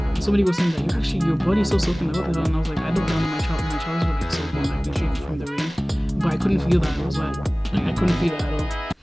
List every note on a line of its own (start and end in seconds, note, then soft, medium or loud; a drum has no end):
0.00 0.43 C#2 loud
0.00 0.17 G#3 medium
0.00 0.17 B3 medium
0.00 0.17 D#4 medium
0.00 0.17 E4 medium
0.00 0.17 G#4 medium
0.15 snare medium
0.15 closed hi-hat soft
0.46 0.67 B4 loud
0.46 closed hi-hat medium
0.58 snare loud
0.58 closed hi-hat medium
0.77 1.37 C#2 loud
0.77 closed hi-hat soft
0.89 kick loud
0.89 tambourine medium
1.09 closed hi-hat medium
1.20 1.33 G#4 medium
1.20 closed hi-hat medium
1.40 1.50 B1 loud
1.40 1.47 G#4 medium
1.51 2.43 C#2 loud
1.51 1.64 B4 medium
1.70 1.78 B4 medium
1.70 kick loud
1.70 snare soft
1.70 closed hi-hat soft
1.83 snare loud
1.83 closed hi-hat medium
2.13 2.26 E5 medium
2.13 tambourine medium
2.33 2.41 E5 medium
2.33 closed hi-hat medium
2.45 4.48 G#3 loud
2.45 4.48 B3 loud
2.45 4.48 C#4 medium
2.45 4.48 E4 loud
2.45 4.48 G#4 loud
2.45 kick loud
2.45 closed hi-hat medium
2.65 snare soft
2.65 closed hi-hat soft
2.76 2.93 B1 loud
2.76 2.89 C#5 medium
2.96 3.24 G#1 loud
2.96 3.04 C#5 medium
2.96 closed hi-hat medium
3.08 snare loud
3.08 closed hi-hat medium
3.39 kick loud
3.39 closed hi-hat soft
3.39 tambourine medium
3.59 kick medium
3.59 closed hi-hat medium
3.70 4.33 E5 loud
3.70 closed hi-hat medium
3.80 closed hi-hat soft
4.02 kick loud
4.21 4.49 E2 medium
4.21 closed hi-hat soft
4.33 snare loud
4.33 closed hi-hat medium
4.53 4.94 C#2 loud
4.53 4.82 G#3 medium
4.53 4.82 B3 medium
4.53 4.82 D#4 medium
4.53 4.82 E4 medium
4.53 4.82 G#4 medium
4.64 kick medium
4.64 tambourine medium
4.84 closed hi-hat medium
4.96 5.43 C#2 loud
4.96 5.17 G#3 medium
4.96 5.17 B3 medium
4.96 5.17 D#4 medium
4.96 5.17 E4 medium
4.96 5.17 G#4 medium
4.96 kick loud
4.96 closed hi-hat medium
5.15 snare medium
5.15 closed hi-hat soft
5.46 5.67 B4 medium
5.46 closed hi-hat soft
5.58 snare loud
5.58 closed hi-hat medium
5.78 6.37 C#2 loud
5.78 closed hi-hat soft
5.89 kick loud
5.89 tambourine medium
6.09 closed hi-hat medium
6.21 6.33 G#4 medium
6.21 closed hi-hat soft
6.31 closed hi-hat soft
6.40 6.50 B1 loud
6.40 6.47 G#4 medium
6.40 closed hi-hat soft
6.52 7.44 C#2 loud
6.71 kick loud
6.71 snare soft
6.71 closed hi-hat soft
6.83 snare loud
6.83 closed hi-hat medium
7.14 7.39 G#4 medium
7.14 tambourine medium
7.34 closed hi-hat soft
7.45 8.93 B3 loud
7.45 8.93 D#4 medium
7.45 8.93 E4 loud
7.45 8.93 G#4 loud
7.45 8.93 D#5 medium
7.45 kick loud
7.45 closed hi-hat medium
7.65 snare medium
7.65 closed hi-hat soft
7.77 7.93 B1 loud
7.96 8.24 G#1 loud
7.96 8.04 E4 medium
7.96 closed hi-hat soft
8.08 8.20 E4 medium
8.08 snare loud
8.08 closed hi-hat medium
8.28 closed hi-hat soft
8.39 kick loud
8.39 tambourine medium
8.59 kick medium
8.59 closed hi-hat medium
8.70 8.93 E4 loud
8.70 closed hi-hat medium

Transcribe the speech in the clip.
And somebody was to me like, "You're actually your body's so soaking. Like what the hell?" And I was like, I looked down and my child, my trousers were like soaking, like literally from the rain, but I couldn't feel that I was wet. Like I Mhm. couldn't feel that at all.